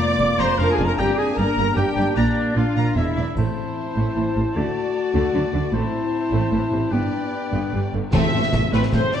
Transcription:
Already playing: F2 A#3 F4 D5 D6
0.19 F1 F2 D5
0.39 F1 F2 C5 A#5 C6
0.58 F1 F2 A#3 D4 F4 A#4 F5 A#5
0.71 G#4 G#5
0.78 F1 F2 D5
0.84 A#4 A#5
0.98 G1 G2 A#3 C4 D4 G4 G5 A#5
1.17 G#4 G#5
1.36 G1 G2 A#3 D4 A#4 D5 A#5
1.57 G1 G2 A#5
1.76 G1 G2 A#3 D4 G4 G5
1.96 G1 G2 D5
2.15 A#1 A#2 A#3 D4 D5 A#5
2.55 A#1 A#2 A#3 D4 F4 D5 F5
2.76 A#1 A#2 A#5
2.96 E1 E2 G#3 B3 D4 E4 E5
3.17 E1 E2 D5
3.36 A1 A2 A3 C4 E4 C5 A5, triangle
3.96 A1 A2 A3
4.16 A1 A2 E3
4.36 A1 A2 C3
4.55 D2 D3 A3 F#4 D5
5.14 D2 D3 A3
5.34 D2 D3 F#3
5.53 D2 D3
5.72 A1 A2 A3 C4 E4 C5 A5
6.32 A1 A2 A3
6.52 A1 A2 E3
6.71 A1 A2 C3
6.91 G1 G2 B3 D4 G4 B4 D5 G5
7.53 G1 G2 B3
7.73 G1 G2 G3
7.93 G1 G2 D3
8.13 A1 A2 A3 C4 E5, concert bass drum, snare, crash, tam-tam
8.33 A1 A2 A3 C4
8.43 snare
8.53 A1 A2 A3, concert bass drum, snare
8.73 A1 A2 A3 C4 B4, snare
8.83 snare
8.92 A1 A2 A3 C4 C5, concert bass drum, snare
9.12 D5, snare

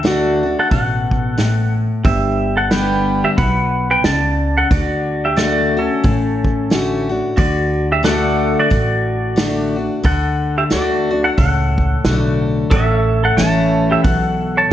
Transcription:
Already playing: D2
0.03 D3 A3 D4 F#4 D5, snare, open hi-hat
0.43 D4 F#4
0.59 A4 F#5
0.70 A1 B2 A4 F#5, kick, open hi-hat
1.11 kick
1.38 A2, snare, open hi-hat
2.04 G1 G2 G4 E5, kick, open hi-hat
2.57 A4 F#5
2.71 D3 G3 B3 G4 B4 G5, snare, open hi-hat
3.24 G4 E5
3.37 B1 B2 B4 F#5, kick, open hi-hat
3.91 B4 G5
4.04 C#2 C#3 D5 A5, snare, open hi-hat
4.58 A4 F#5
4.71 D2 D3 F#4 D5, kick, open hi-hat
5.25 G4 E5
5.36 D3 A3 D4 F#4 D5, snare, open hi-hat
5.77 C#4 F#4 A4
6.04 A1 A2, kick, open hi-hat
6.44 kick
6.70 D3 A3 F#4, snare, open hi-hat
7.09 D4 F#4
7.37 D2 D3 F#4 D5, kick, open hi-hat
7.92 G4 E5
8.03 D3 A3 D4 F#4 A4 D5 F#5, snare, open hi-hat
8.08 F#5
8.60 F#4 D5
8.70 A1 A2 F#4, kick, open hi-hat
9.36 D3 A3 D4 F#4, snare, open hi-hat
9.76 D4 F#4
10.04 D2 D3 A4 F#5, kick, open hi-hat
10.58 G4 E5
10.70 D2 D3 A3 D4 F#4 D5, snare, open hi-hat
11.11 D4 F#4
11.24 A4 F#5
11.37 C#2 A2 A4 F#5, kick, open hi-hat
11.78 kick
12.05 B1 D3 A3 D4 F#4, snare, open hi-hat
12.71 A1 A2 A4 C#5 E5 F#5, kick, open hi-hat
12.98 E5
13.24 A4 F#5
13.37 A1 E3 A3 C#4 E4 C#5 A5, snare, open hi-hat
13.91 G4 E5
14.03 B1 B2 A4 F#5, kick, open hi-hat
14.57 C#5 A5

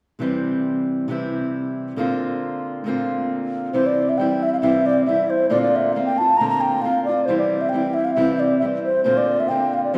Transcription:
0.19 C3 E3 G3 C4
0.23 E4
1.08 C3 E3 G3 C4 E4
1.96 A#2 D3 A#3 C4 F4
2.84 A#2 D3 A#3 C4
2.88 F4
3.73 C3 E3 G3 C4 E4 C5
3.86 D5
4.09 E5
4.18 E3 G3 C4 E4 G5
4.43 E5
4.53 F5
4.61 C3 E3 G3 C4 E4 E5
4.86 D5
5.05 E3 G3 C4 E4 E5
5.30 C5
5.50 A#2 D3 A#3 C4 F4 D5
5.62 D5
5.76 E5
5.93 D3 A#3 C4 F5
5.97 F4
6.06 G5
6.18 C4 F4 A5
6.22 A#3
6.37 A#2 D3 A#3 A#5
6.41 C4 F4
6.49 A#5
6.61 G5
6.82 D3 A#3 C4 F4 F5
7.05 F4 D5
7.10 A#3 C4
7.25 C3 E3 G3 C5
7.29 C4 E4
7.38 D5
7.61 E5
7.69 E3 G5
7.74 G3 C4 E4
7.94 E5
8.05 F5
8.14 C3 E3 G3 E5
8.18 C4 E4
8.36 D5 E5
8.59 E3 G3 E5
8.64 C4 E4
8.85 C5
9.04 A#2 D3 A#3 C4 F4 C5
9.17 D5
9.40 E5
9.49 D3 A#3 C4 F4 G5
9.74 F5
9.84 D5
9.93 C3 F3 C4 C5

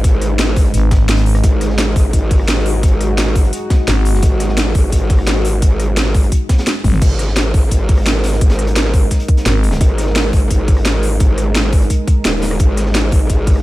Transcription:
Already playing: G#1 G#3 D#4 B4
0.04 kick, closed hi-hat
0.22 cross-stick, closed hi-hat
0.39 snare, closed hi-hat
0.48 snare
0.56 kick, closed hi-hat, open hi-hat
0.65 closed hi-hat
0.74 G#1, closed hi-hat
0.91 kick, snare, closed hi-hat
1.08 snare, closed hi-hat
1.17 snare, closed hi-hat
1.26 open hi-hat
1.35 cross-stick, closed hi-hat
1.44 G#1 F#4, kick, closed hi-hat
1.61 cross-stick, snare, closed hi-hat
1.70 snare
1.78 snare, closed hi-hat
1.96 G#1, kick, closed hi-hat, open hi-hat
2.13 G#1, kick, closed hi-hat
2.30 kick, closed hi-hat, open hi-hat
2.40 cross-stick
2.48 snare, closed hi-hat
2.57 snare
2.66 open hi-hat
2.83 kick, closed hi-hat
3.01 cross-stick, closed hi-hat
3.18 snare, closed hi-hat
3.27 snare
3.35 kick, closed hi-hat, open hi-hat
3.44 closed hi-hat
3.53 closed hi-hat
3.70 kick, snare, closed hi-hat
3.88 G#1, snare, closed hi-hat
4.05 closed hi-hat, open hi-hat
4.14 snare
4.22 G#1, kick, closed hi-hat
4.40 cross-stick, snare, closed hi-hat
4.49 snare
4.58 snare, closed hi-hat
4.74 G#1, kick, closed hi-hat, open hi-hat
4.92 G#1, kick, closed hi-hat
5.10 kick, closed hi-hat, open hi-hat
5.19 cross-stick
5.27 snare, closed hi-hat
5.36 snare
5.45 closed hi-hat, open hi-hat
5.62 kick, closed hi-hat
5.80 cross-stick, closed hi-hat
5.97 snare, closed hi-hat
6.06 snare
6.14 kick, closed hi-hat, open hi-hat
6.23 closed hi-hat
6.32 kick, closed hi-hat
6.49 kick, snare, closed hi-hat
6.58 snare, closed hi-hat
6.66 snare, closed hi-hat
6.84 G#1, kick, snare, closed hi-hat, open hi-hat, high tom
6.93 snare, mid tom
7.02 G#1 G#3 D#4 A#4, kick, closed hi-hat, crash
7.19 cross-stick, snare, closed hi-hat
7.28 snare
7.36 snare, closed hi-hat
7.54 G#1, kick, closed hi-hat, open hi-hat
7.71 G#1, kick, closed hi-hat
7.89 kick, closed hi-hat, open hi-hat
7.98 cross-stick
8.06 snare, closed hi-hat
8.15 snare
8.24 snare, closed hi-hat, open hi-hat
8.32 snare
8.41 kick, closed hi-hat
8.50 snare, closed hi-hat
8.59 cross-stick, snare, closed hi-hat
8.67 closed hi-hat
8.76 snare, closed hi-hat
8.85 snare
8.93 kick, closed hi-hat, open hi-hat
9.11 kick, snare, closed hi-hat
9.20 closed hi-hat
9.28 kick, closed hi-hat
9.37 snare, closed hi-hat
9.45 G#1, snare, closed hi-hat
9.63 closed hi-hat, open hi-hat
9.71 snare, closed hi-hat
9.81 G#1, kick, closed hi-hat
9.98 cross-stick, snare, closed hi-hat
10.07 snare
10.15 snare, closed hi-hat
10.33 G#1, kick, closed hi-hat, open hi-hat
10.51 G#1, kick, closed hi-hat
10.68 kick, closed hi-hat, open hi-hat
10.77 cross-stick
10.85 snare, closed hi-hat
10.94 snare
11.03 closed hi-hat, open hi-hat
11.20 kick, closed hi-hat
11.38 cross-stick, closed hi-hat
11.55 snare, closed hi-hat
11.64 snare
11.73 kick, closed hi-hat, open hi-hat
11.82 closed hi-hat
11.90 kick, closed hi-hat
12.08 kick, closed hi-hat
12.25 D#1, snare, closed hi-hat
12.42 snare, closed hi-hat, open hi-hat
12.51 cross-stick
12.59 G#1 G#4, kick, closed hi-hat
12.77 cross-stick, snare, closed hi-hat
12.86 snare
12.95 snare, closed hi-hat
13.11 G#1, kick, closed hi-hat, open hi-hat
13.29 G#1, kick, closed hi-hat
13.47 kick, closed hi-hat, open hi-hat
13.56 cross-stick

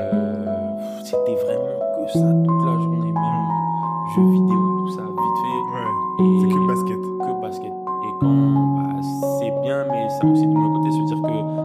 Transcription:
Already playing: C#5 D#5 E5
0.12 G#3
0.47 E5
1.13 B4 D#5
1.48 C#5
1.81 E5
2.15 E3 E4
2.49 C6
3.16 G#5 B5
3.50 A#5
3.83 C6
4.17 F#3 F#4
4.51 C6
5.18 A#5 C6
5.52 B5
5.86 C6
6.19 F#3 F#4
6.53 C6
7.20 F#5
7.87 C6
8.22 C#3 C#4
8.56 G#5
9.23 C#5
9.57 C#5
9.90 G#5
10.23 D#3 D#4
10.56 A#5
11.24 D#5
11.58 D#5

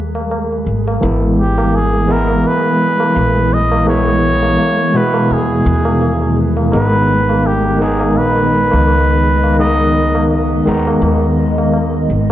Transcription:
Already playing: D#2 G#3
0.15 tabla na
0.31 tabla na
0.52 tabla na
0.66 G#1
0.88 tabla na
1.01 G#1 E3 G#3 B3 E4, tabla na
1.24 tabla na
1.39 G4
1.58 tabla na
1.73 G#4, tabla na
1.93 tabla na
2.07 E3 G#3 B3 E4
2.12 A#4
2.29 tabla na
2.44 B4, tabla na
2.65 tabla na
3.00 tabla na
3.15 A#1, tabla na
3.35 tabla na
3.54 D#5
3.72 tabla na
3.86 E3 G#3 B3 E4 C#5, tabla na
4.07 tabla na
4.43 tabla na
4.58 tabla na
4.78 tabla na
4.94 B2 G#3 B3 E4 B4
5.14 tabla na
5.29 D#2 G#4, tabla na
5.50 tabla na
5.66 D#2
5.85 tabla na
6.02 tabla na
6.22 tabla na
6.57 tabla na
6.71 G#1 D#3 G#3 B3 D#4 B4 D#5, tabla na
6.94 tabla na
7.29 tabla na
7.45 G4, tabla na
7.64 tabla na
7.79 D#3 G#3 B3 D#4 G#4
8.00 tabla na
8.16 A#1 B4, tabla na
8.37 tabla na
8.71 C#2, tabla na
8.87 tabla na
9.07 tabla na
9.43 tabla na
9.58 D#3 G#3 B3 D#4 D#5, tabla na
9.79 tabla na
10.15 tabla na
10.31 tabla na
10.52 tabla na
10.66 D#2 D#3 G#3 B3 D#4
10.87 tabla na
11.02 D#2, tabla na
11.23 tabla na
11.58 tabla na
11.73 tabla na
11.94 tabla na
12.10 G#1

